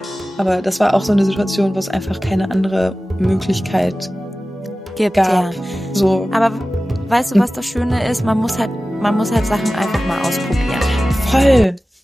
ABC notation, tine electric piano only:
X:1
M:4/4
L:1/8
Q:"Swing 16ths" 1/4=103
K:F#m
V:1 name="Tine electric piano"
z3 [C,F,B,EA]4- [C,F,B,EA] | z3 [C,F,B,EG]4- [C,F,B,EG] | z3 [C,F,B,EG]4- [C,F,B,EG] | z3 [C,F,B,EA]2 [C,F,B,EA]2 [C,F,B,EA]- |
[C,F,B,EA] z2 [C,F,B,EA]2 [C,F,B,EA]2 [C,F,B,EG] |]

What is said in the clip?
aber das war auch so eine Situation, wo es einfach keine andere Möglichkeit gibt. Gab. Ja. So. Aber weißt du, was das Schöne ist? Man muss halt, man muss halt Sachen einfach mal ausprobieren. Voll.